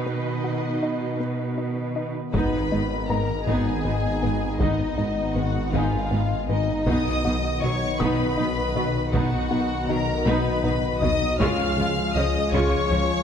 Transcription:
Already playing: cello section B2, analog synth pad D#3 B3 D#4 D#5, viola section D#4 B4, felt piano G#4 G#5
0.06 synth arpeggio sound B3, violin section D#5
0.44 synth arpeggio sound F#4
0.83 synth arpeggio sound D#4
1.20 synth arpeggio sound B3
1.58 synth arpeggio sound D#4
1.96 synth arpeggio sound D#4
2.33 detuned saw bass G#1, double bass section G#1, analog synth bass G#2, cello section G#2, analog synth pad D#3 B3 D#4 D#5, synth arpeggio sound G#3, french horn section B3 D#4, viola section B3 D#4, violin section B4 B5, taiko
2.71 double bass section G#1, cello section G#2, analog synth bass G#3, viola section B3 D#4, synth arpeggio sound D#4
3.09 double bass section G#1, analog synth bass G#2, cello section G#2, viola section G#3 B3, synth arpeggio sound B3, violin section A#4 A#5, felt piano A#4 A#5
3.47 double bass section G#1, analog synth bass G#2, cello section G#2, synth arpeggio sound G#3, viola section B3 D#4, violin section G#4 G#5, taiko
3.85 double bass section G#1, analog synth bass G#2, cello section G#2, viola section B3 D#4, synth arpeggio sound B3
4.23 double bass section G#1, analog synth bass G#2, cello section G#2, viola section G#3 B3, synth arpeggio sound B3
4.59 double bass section G#1, analog synth bass G#2, cello section G#2, synth arpeggio sound G#3, viola section B3 D#4, violin section D#4 D#5, taiko
4.98 double bass section G#1, cello section G#2, analog synth bass G#3, viola section B3 D#4, synth arpeggio sound D#4
5.35 double bass section G#1, cello section G#2, analog synth bass G#2, viola section G#3 B3, synth arpeggio sound B3, violin section F#4 F#5
5.73 double bass section G#1, analog synth bass G#2, cello section G#2, synth arpeggio sound G#3, viola section B3 D#4, violin section F4 F5, felt piano G#5, taiko
6.11 double bass section G#1, cello section G#2, analog synth bass G#2, synth arpeggio sound B3, viola section B3 D#4
6.49 double bass section G#1, analog synth bass G#2, cello section G#2, viola section G#3 B3, synth arpeggio sound B3, violin section D#4 D#5
6.86 double bass section B1, detuned saw bass B1, analog synth bass B2, cello section B2, analog synth pad D#3 B3 F#4 D#5, synth arpeggio sound B3, french horn section B3 D#4, viola section B3 D#4, violin section D#5 D#6, taiko
7.25 double bass section B1, cello section B2, analog synth bass B3, viola section B3 D#4, synth arpeggio sound F#4
7.62 double bass section B1, analog synth bass B2, cello section B2, viola section F#3 B3, synth arpeggio sound D#4, violin section C#5 C#6
8.00 double bass section B1, analog synth bass B2, cello section B2, synth arpeggio sound B3, viola section B3 D#4, violin section B4 B5, felt piano D#6, taiko
8.37 double bass section B1, analog synth bass B2, cello section B2, viola section B3 D#4, synth arpeggio sound D#4
8.75 double bass section B1, analog synth bass B2, cello section B2, viola section F#3 B3, synth arpeggio sound D#4
9.12 double bass section B1, analog synth bass B2, cello section B2, viola section B3 D#4, synth arpeggio sound B3, violin section F#4 F#5, taiko
9.51 double bass section B1, cello section B2, analog synth bass B3, viola section B3 D#4, synth arpeggio sound F#4
9.88 double bass section B1, analog synth bass B2, cello section B2, viola section F#3 B3, synth arpeggio sound D#4, violin section A#4 A#5
10.25 double bass section B1, analog synth bass B2, cello section B2, synth arpeggio sound B3, viola section B3 D#4, violin section B4 B5, taiko high
10.64 double bass section B1, analog synth bass B2, cello section B2, viola section B3 D#4, synth arpeggio sound D#4, taiko low-mid
11.00 double bass section B1, analog synth bass B2, cello section B2, viola section F#3 B3, synth arpeggio sound D#4, violin section D#5 D#6, taiko low
11.39 analog synth bass C#2, double bass section C#2, detuned saw bass C#2, synth arpeggio sound C#3, cello section C#3, analog synth pad F3 G#3 G#4 C#5, french horn section G#3 F4, viola section G#3 F4, felt piano C#5 C#6, violin section F5 F6, taiko
11.77 double bass section C#2, analog synth bass C#3, cello section C#3, synth arpeggio sound G#3, viola section G#3 F4
12.15 double bass section C#2, analog synth bass C#2, cello section C#3, synth arpeggio sound F3, viola section F3 C#4, violin section D#5 D#6
12.52 analog synth bass C#2, double bass section C#2, synth arpeggio sound C#3, cello section C#3, viola section G#3 F4, violin section C#5 C#6, taiko
12.90 analog synth bass C#2, double bass section C#2, cello section C#3, synth arpeggio sound F3, viola section G#3 F4

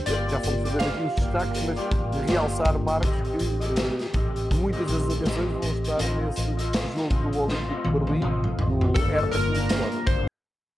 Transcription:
0.06 fingered electric bass G1, clean electric guitar A#3 F4 G4 D5, synth keys D5, closed hi-hat
0.29 closed hi-hat
0.43 fingered electric bass G1, closed hi-hat
0.64 clean electric guitar F4 G4 D5, closed hi-hat
0.79 synth keys F5, snare, closed hi-hat
1.17 fingered electric bass G1, clean electric guitar A#3 F4 G4, kick, closed hi-hat
1.21 clean electric guitar D5
1.39 closed hi-hat
1.54 closed hi-hat
1.76 clean electric guitar G3 A#3 F4 G4 D5, closed hi-hat
1.92 fingered electric bass A1, kick, closed hi-hat
2.12 closed hi-hat
2.27 fingered electric bass G1, clean electric guitar A#3 F4 G4 D5, snare, closed hi-hat
2.65 fingered electric bass G1, kick, closed hi-hat
2.88 closed hi-hat
3.01 fingered electric bass A1, clean electric guitar C4 G4 A4 D#5, kick, closed hi-hat
3.25 closed hi-hat
3.39 fingered electric bass A1, closed hi-hat
3.60 clean electric guitar G4 A4 D#5, closed hi-hat
3.76 snare, closed hi-hat
3.99 snare, closed hi-hat
4.13 fingered electric bass A1, clean electric guitar C4 G4 A4 D#5, kick, closed hi-hat
4.36 closed hi-hat
4.51 kick, closed hi-hat
4.72 clean electric guitar A3 C4 G4 A4 D#5, closed hi-hat
4.88 fingered electric bass A#1, closed hi-hat
5.10 closed hi-hat
5.23 fingered electric bass A1, clean electric guitar C4 G4 A4 D#5, snare, closed hi-hat
5.62 fingered electric bass A1, closed hi-hat
5.84 closed hi-hat
5.97 fingered electric bass A1, clean electric guitar C4 F4 A4 D#5, closed hi-hat
6.36 fingered electric bass A1, closed hi-hat
6.57 clean electric guitar F4 A4 D#5, closed hi-hat
6.73 snare, closed hi-hat
6.96 snare, closed hi-hat
7.10 fingered electric bass A1, clean electric guitar C4 F4 A4 D#5, kick, closed hi-hat
7.33 closed hi-hat
7.48 snare
7.69 clean electric guitar A3 C4 F4 A4 D#5
7.85 fingered electric bass A#1, high tom
8.07 high tom
8.21 fingered electric bass A1, clean electric guitar C4 F4 A4 D#5, mid tom
8.44 mid tom
8.59 fingered electric bass A1, floor tom
8.81 floor tom
8.94 fingered electric bass G1, clean electric guitar G2 D3 F3 A#3, synth keys A4, kick, closed hi-hat
8.98 clean electric guitar D4
9.18 closed hi-hat
9.31 fingered electric bass G1, synth keys A#4, closed hi-hat
9.54 clean electric guitar F3 A#3 D4, closed hi-hat
9.69 snare, closed hi-hat
9.92 closed hi-hat
10.06 fingered electric bass G1, clean electric guitar G2 D3 F3 A#3 D4, synth keys C5, kick, closed hi-hat

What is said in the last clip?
já, fomos fazendo aqui os destaques, mas realçar, Marcos, que uh, muitas das atenções vão estar nesse jogo do Olímpico de Berlim, do Hertha com o Colónia.